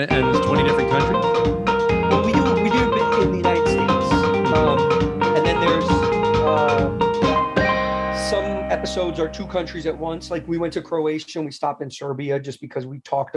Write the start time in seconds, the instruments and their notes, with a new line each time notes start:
0.10 fingered electric bass C2, steel-string acoustic guitar C3 A#3 D#4 G4, clean electric guitar G4, kick, closed hi-hat, muted conga
0.23 clean electric guitar A#4
0.33 steel-string acoustic guitar A#3, clean electric guitar C5, cross-stick, closed hi-hat, muted conga, high conga
0.46 fingered electric bass G2, closed hi-hat
0.55 steel-string acoustic guitar F4, clean electric guitar A#4, kick, closed hi-hat, high conga
0.68 fingered electric bass C2, cross-stick
0.78 steel-string acoustic guitar D#3 A#3, clean electric guitar G4, closed hi-hat
0.90 fingered electric bass A#1, clean electric guitar A#4, closed hi-hat
1.00 steel-string acoustic guitar F4, kick, cross-stick, closed hi-hat, muted conga
1.14 clean electric guitar C5
1.22 steel-string acoustic guitar D#4, clean electric guitar A#4, closed hi-hat
1.34 fingered electric bass A#1, cross-stick, closed hi-hat
1.45 steel-string acoustic guitar G2, kick, closed hi-hat, high conga
1.60 fingered electric bass C2
1.67 steel-string acoustic guitar G4, clean electric guitar A#4, cross-stick, closed hi-hat, muted conga
1.79 closed hi-hat
1.89 fingered electric bass F2, steel-string acoustic guitar F2 G#3 D#4 G#4, clean electric guitar G#4, kick, closed hi-hat, muted conga
2.03 clean electric guitar A#4
2.11 steel-string acoustic guitar G#3, clean electric guitar C5, cross-stick, closed hi-hat, muted conga, high conga
2.23 fingered electric bass C2, closed hi-hat
2.33 steel-string acoustic guitar A#4, clean electric guitar A#4, kick, closed hi-hat, high conga
2.46 fingered electric bass F2, cross-stick
2.55 steel-string acoustic guitar F3 G#3, clean electric guitar G#4, closed hi-hat
2.67 fingered electric bass D#2, clean electric guitar A#4, closed hi-hat
2.77 kick, cross-stick, closed hi-hat, muted conga
2.92 clean electric guitar C5
2.99 steel-string acoustic guitar D#4, clean electric guitar A#4, closed hi-hat
3.12 fingered electric bass D#2, cross-stick, closed hi-hat
3.21 kick, closed hi-hat, high conga
3.34 fingered electric bass F2
3.43 steel-string acoustic guitar F2, clean electric guitar A#4, closed hi-hat, muted conga
3.55 closed hi-hat
3.65 fingered electric bass G2, steel-string acoustic guitar G2 C4 D4 F4, clean electric guitar G4, kick, closed hi-hat, muted conga
3.78 clean electric guitar A#4
3.88 steel-string acoustic guitar C4, clean electric guitar C5, cross-stick, closed hi-hat, muted conga, high conga
4.01 fingered electric bass D2, closed hi-hat
4.11 steel-string acoustic guitar G4, clean electric guitar A#4, kick, closed hi-hat, high conga
4.23 fingered electric bass G2, cross-stick
4.33 steel-string acoustic guitar G3, clean electric guitar G4, closed hi-hat
4.45 fingered electric bass F2, clean electric guitar A#4, closed hi-hat
4.55 steel-string acoustic guitar G4, kick, cross-stick, closed hi-hat, muted conga
4.67 clean electric guitar C5
4.77 steel-string acoustic guitar D4, clean electric guitar A#4, closed hi-hat
4.90 fingered electric bass F2, cross-stick, closed hi-hat
5.00 steel-string acoustic guitar D3, kick, closed hi-hat, high conga
5.13 fingered electric bass G2
5.21 steel-string acoustic guitar F4, clean electric guitar A#4, cross-stick, closed hi-hat, muted conga
5.36 closed hi-hat
5.45 fingered electric bass A#1, steel-string acoustic guitar A#2 G#3 D4 G#4, clean electric guitar G#4, kick, closed hi-hat, muted conga
5.56 clean electric guitar A#4
5.66 steel-string acoustic guitar G#3, clean electric guitar C5, cross-stick, closed hi-hat, muted conga, high conga
5.79 fingered electric bass F2, closed hi-hat
5.88 steel-string acoustic guitar G#4, clean electric guitar A#4, kick, closed hi-hat, high conga
6.02 fingered electric bass A#1, cross-stick
6.12 steel-string acoustic guitar G#3, clean electric guitar G#4, closed hi-hat
6.23 fingered electric bass G#1, clean electric guitar A#4, closed hi-hat
6.34 steel-string acoustic guitar G#4, kick, cross-stick, closed hi-hat, muted conga
6.47 clean electric guitar C5
6.56 steel-string acoustic guitar D4, clean electric guitar A#4, closed hi-hat
6.68 fingered electric bass G#1, cross-stick, closed hi-hat
6.78 steel-string acoustic guitar F2, kick, closed hi-hat, high conga
6.91 fingered electric bass A#1
7.01 clean electric guitar A#4, steel-string acoustic guitar A#4, closed hi-hat, muted conga
7.13 closed hi-hat
7.21 fingered electric bass C2, steel-string acoustic guitar C3 D#3, clean electric guitar C5, kick, snare, muted conga
7.25 steel-string acoustic guitar A#3 D#4 G4, clean electric guitar D#5
7.32 clean electric guitar G5 C6
7.56 fingered electric bass C2, steel-string acoustic guitar C3 D#3, clean electric guitar C5, kick, crash, muted conga
7.61 steel-string acoustic guitar A#3 D#4, clean electric guitar D#5
7.65 steel-string acoustic guitar G4, clean electric guitar G5 C6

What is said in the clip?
and it's 20 different countries? Well, we do we do a bit in the United States. Mm-hmm. Um, and then there's uh some episodes are two countries at once. Like we went to Croatia and we stopped in Serbia just because we talked